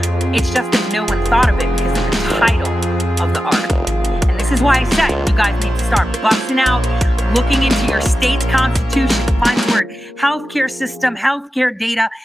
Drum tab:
HH |x--x--x--x--x--x--x--x--|x--x--x--x--x--x--x--x--|x--x--x--x--x--x--x--x--|x--x--x--x--x--x--x--x--|
SD |---------r--o--------r--|---r-----o--o-----------|---------r--o--r--------|---r--------o-----------|
BD |------o-----------------|o-----------------o-----|---------------o--------|o-----------------o-----|

HH |x--x--x--x--x--x--x--x--|x--x--x--x--x--x--x--x--|x--x--x--x--x--x--x--x--|x--x--x--x--x--x--x--x--|
SD |---------r--o--------r--|---r-----o--o-----------|---------r--o--r--o-o-o-|------------------------|
BD |------o-----------------|o-----------------o-----|------o--------o--------|------------------------|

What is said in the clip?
It's just that no one thought of it because of the title of the article. And this is why I said you guys need to start busting out, looking into your state's constitution, find the word healthcare system, healthcare data,